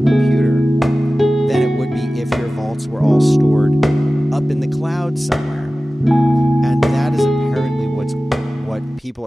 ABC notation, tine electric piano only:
X:1
M:4/4
L:1/8
Q:"Swing 16ths" 1/4=80
K:A
V:1 name="Tine electric piano"
[C,A,B,EG]8 | [D,A,CEF]8 | [C,A,B,Eg]8 |]